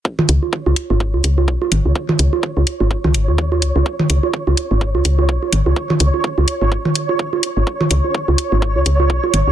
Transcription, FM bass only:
0.29 C#2
0.66 C#2
0.90 G#1
1.14 C#2
1.24 C#2
1.48 B1
1.72 G#1
1.85 C#2
2.19 C#2
2.57 C#2
2.81 G#1
3.04 C#2
3.14 G#1
3.28 D#2
3.62 C#2
3.76 C#2
4.10 C#2
4.47 C#2
4.71 G#1
4.95 C#2
5.05 C#2
5.29 B1
5.53 G#1
5.66 C#2
6.00 C#2
6.38 C#2
6.62 G#1
7.57 G#1
7.91 C#2
8.28 C#2
8.52 G#1
8.76 C#2
8.86 C#2
9.10 B1
9.34 G#1
9.47 C#2

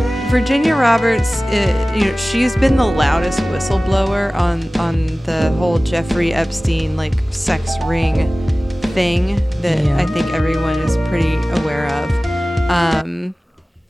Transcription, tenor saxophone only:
Already playing: B3
0.65 B3
1.33 A3
2.02 G3
2.70 F#3
9.85 D#4
10.87 A#3
11.55 A#3
12.24 F4
12.92 E4

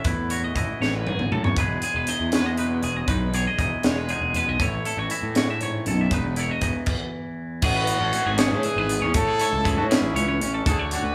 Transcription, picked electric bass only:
0.05 E2
0.55 A1
0.80 A1
1.19 A1
1.31 A2
1.44 E2
1.56 E1
1.94 E1
2.20 E2
2.83 E1
3.07 B1
3.58 E1
3.84 E1
4.21 E1
4.34 E2
4.47 B1
4.59 A1
4.97 A1
5.22 A2
5.87 B1
6.11 E1
6.61 E1
7.62 A1
8.01 A1
8.26 G#1
8.51 A2
8.76 G#1
9.01 E2
9.14 A2
9.53 C#2
9.78 A2
10.02 A1
10.14 C#2
10.40 A1
10.66 D2
11.03 D2

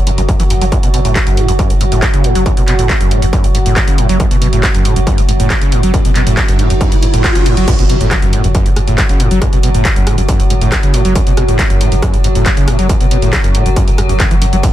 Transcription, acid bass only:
0.07 F#2
0.18 F#2
0.29 F#2
0.40 E3
0.50 F#2
0.61 F#3
0.72 F#2
0.83 B2
0.94 B2
1.05 A2
1.16 E2
1.27 F#2
1.37 A2
1.48 F#2
1.59 F#2
1.70 A2
1.81 G#2
1.92 A2
2.03 E2
2.14 C#3
2.24 A2
2.35 F#3
2.46 F#2
2.57 B2
2.68 B2
2.79 A2
2.89 E2
3.01 F#2
3.11 A2
3.22 F#2
3.33 F#2
3.44 A2
3.55 G#2
3.66 A2
3.76 E2
3.88 C#3
3.98 A2
4.09 F#3
4.20 F#2
4.31 B2
4.42 B2
4.53 A2
4.63 E2
4.75 F#2
4.85 A2
4.96 F#2
5.07 F#2
5.18 A2
5.29 G#2
5.40 A2
5.50 E2
5.61 C#3
5.72 A2
5.83 F#3
5.94 F#2
6.05 B2
6.16 B2
6.27 A2
6.37 E2
6.48 F#2
6.59 A2
6.70 F#2
6.81 F#2
6.92 A2
7.03 G#2
7.14 A2
7.24 E2
7.35 C#3
7.46 A2
7.57 F#3
7.68 F#2
7.79 B2
7.90 B2
8.01 A2
8.11 E2
8.22 F#2
8.33 A2
8.44 F#2
8.55 F#2
8.66 A2
8.76 G#2
8.88 A2
8.98 E2
9.09 C#3
9.20 A2
9.31 F#3
9.42 F#2
9.53 B2
9.63 B2
9.74 A2
9.85 E2
9.96 F#2
10.07 A2
10.18 F#2
10.29 F#2
10.40 A2
10.50 G#2
10.61 A2
10.72 E2
10.83 C#3
10.94 A2
11.05 F#3
11.16 F#2
11.27 B2
11.37 B2
11.48 A2
11.59 E2
11.70 F#2
11.81 A2
11.92 F#2
12.02 F#2
12.14 A2
12.24 G#2
12.35 A2
12.46 E2
12.57 C#3
12.68 A2
12.79 F#3
12.89 F#2
13.01 B2
13.11 B2
13.22 A2
13.33 E2
13.44 F#2
13.55 A2
13.66 F#2
13.76 F#2
13.88 A2
13.98 F#2
14.09 F#2
14.20 F#2
14.31 E3
14.42 F#2
14.53 F#3
14.63 F#2

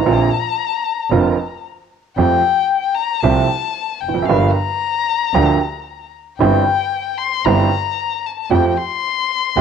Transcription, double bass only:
0.06 A#1
1.10 F1
2.17 F2
3.23 C2
4.02 F1
4.28 G1
5.33 D2
6.39 G1
7.45 G1
8.51 F2
9.56 C2

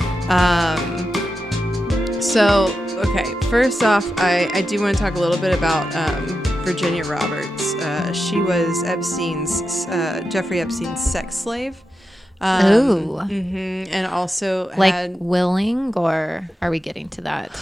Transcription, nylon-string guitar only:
Already playing: F3
0.01 C4
0.38 A3
0.76 C4
1.14 A3
1.52 C4
1.91 A#3 C5
2.29 D4
2.67 C5
3.05 A4
3.43 D4
3.81 A4
4.18 D4
4.56 A4
4.94 D3 F4
5.32 A3
5.70 F4
6.08 C4
6.46 A3
6.83 C4
7.21 A3
7.60 C4
7.97 F3
8.36 A3
9.11 C4
9.50 A3
9.87 C4
10.25 A3
10.63 A#3
10.84 C4

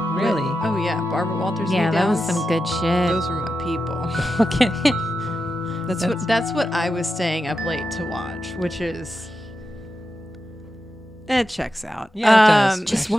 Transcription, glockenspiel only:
Already playing: C#6
0.27 B5
0.61 A5
2.37 C#6
2.72 E6
3.08 E6
4.15 F#6
4.92 E6
7.58 A6

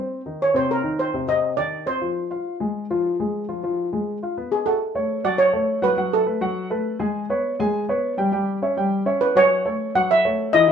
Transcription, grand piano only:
Already playing: C4 C5
0.26 D#3 D#4
0.54 C3 C4
0.84 D#3 D#4
1.14 C3 C4
1.28 C3 C4
1.57 D#3 D#4
1.86 C4 C5
2.01 F3 F4
2.31 F4 F5
2.60 G#3 G#4
2.90 F3 F4
3.20 G#3 G#4
3.49 F3 F4
3.63 F3 F4
3.93 G#3 G#4
4.23 F4 F5
4.37 B3 B4
4.67 F#4 F#5
4.95 A3 A4 C#5
5.24 F#3 F#4 F#5
5.53 A3 A4 C#5
5.82 F#3 F#4 F#5
5.97 F#3 F#4 F#5
6.26 A3 A4 B4
6.41 F#3 F#4 F#5
6.70 A3 A4 B4
6.99 G#3 G#4 G#5
7.29 B3 B4 C#5
7.59 G#3 G#4 G#5
7.89 B3 B4 C#5
8.17 G3 G4 G5
8.32 G3 G4 G5
8.62 C#4 C#5 E5
8.77 G3 G4 G5
9.06 C#4 C#5 E5
9.35 F#3 F#4 F#5
9.65 A3 A4 C#5
9.95 F#3 F#4 F#5
10.25 A3 A4 C#5
10.54 E3 E4 E5
10.68 E3

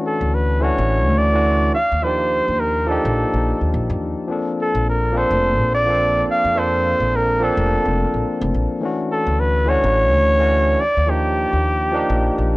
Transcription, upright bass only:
0.21 D2
0.78 A1
1.06 D2
1.92 D#2
2.48 D#2
3.05 A#1
3.34 A#1
3.61 D#2
3.74 A#1
3.90 G2
4.02 D#2
4.75 A#1
5.31 F1
5.59 A#1
6.44 F2
7.00 A#1
7.57 F1
7.85 F1
8.14 A#1
8.41 F1
8.55 A#1
9.27 D2
9.84 A1
10.12 D2
10.97 D#2
11.53 D#2
12.10 A#1
12.38 A#1

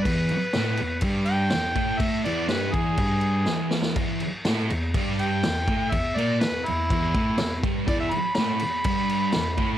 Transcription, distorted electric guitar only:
0.06 E2 E3
0.32 muted distorted electric guitar stroke
0.55 A2 A3
0.81 E2
1.03 G2 G3
1.52 E2
1.75 A2 A3
2.00 A2 A3
2.25 E2 E3
2.49 G2 G3
2.73 E2 E3
2.99 G2 G3
3.48 E2 E3
3.97 E2 E3
4.22 muted distorted electric guitar stroke
4.46 A2 A3
4.71 E2
4.95 G2 G3
5.45 E2
5.69 A2 A3
5.94 E2
6.17 A#2 A#3
6.43 E2
6.69 E2
6.93 E2 E3
7.15 A2 A3
7.39 E2
7.64 G2 G3
7.87 E2 E3
8.13 muted distorted electric guitar stroke
8.38 A2 A3
8.63 E2
8.86 G2 G3
9.34 E2
9.57 A2 A3

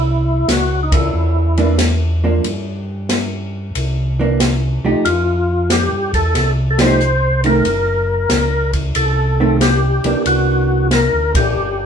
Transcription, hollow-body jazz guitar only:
1.58 E3 A#3 D4
2.24 F3 A#3 D4
4.20 E3 A#3 D4
4.85 F3 A3 D#4 G4
6.80 F3 A3 D#4 G4
7.44 D#3 A3 C4
9.40 D#3 A3 C4
10.05 E3 A#3 D4

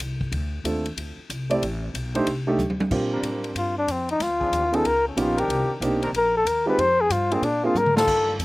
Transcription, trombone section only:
3.12 G3 C4 D4 A#4
4.40 F3 C4 D4 G#4
5.38 D#3 C4 D4 A#4
6.02 D#3 C4 D4 A#4
7.94 D#3 G3 D4 F4

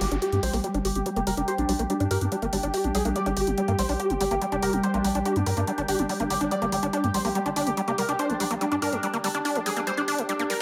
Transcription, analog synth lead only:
0.01 G4
0.22 G4
0.32 G4
0.43 C5
0.53 G4
0.64 G4
0.85 G4
0.95 G4
1.16 G4
1.27 A#4
1.37 G4
1.48 C5
1.58 D4
1.69 D4
1.90 D4
2.00 D4
2.11 A#4
2.21 D4
2.32 D4
2.53 D4
2.63 D4
2.84 D4
2.95 G#4
3.05 D4
3.16 D5
3.26 G4
3.37 G4
3.58 G4
3.68 G4
3.79 C5
3.89 G4
4.00 G4
4.21 G4
4.31 G4
4.52 G4
4.63 A#4
4.73 G4
4.84 C5
4.94 D4
5.04 D4
5.25 D4
5.36 D4
5.46 A#4
5.57 D4
5.67 D4
5.88 D4
5.99 D4
6.20 D4
6.30 G4
6.41 D4
6.51 D5
6.62 G4
6.72 G4
6.93 G4
7.04 G4
7.14 C5
7.25 G4
7.35 G4
7.56 G4
7.67 G4
7.88 G4
7.98 A#4
8.09 G4
8.19 C5
8.30 D4
8.40 D4
8.61 D4
8.72 D4
8.82 A#4
8.93 D4
9.03 D4
9.24 D4
9.35 D4
9.55 D4
9.66 G#4
9.76 D4
9.87 C5
9.97 D4
10.08 D4
10.29 D4
10.39 D4
10.50 A#4

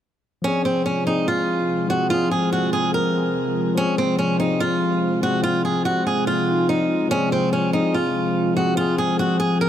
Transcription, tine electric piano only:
0.42 F3 C4
0.47 G#4
1.04 F3 C4
1.10 G#4
1.88 F3 C4
1.93 G#4
2.09 F3 C4
2.14 G#4
2.70 F3 C4
2.76 G#4
3.13 F3 C4
3.18 G#4
3.75 F3 C4
3.80 G#4
4.37 F3 C4
4.42 G#4
5.21 F3 C4
5.26 G#4
5.42 F3 C4
5.48 F4
6.03 F3 C4
6.09 G#4
6.45 F3 C4
6.51 D#4
7.09 F3 C4
7.14 G#4
7.71 F3 C4
7.76 G#4
8.54 F3 C4
8.60 G#4
8.75 F3 C4
8.81 G#4
9.37 F3 C4
9.42 G#4

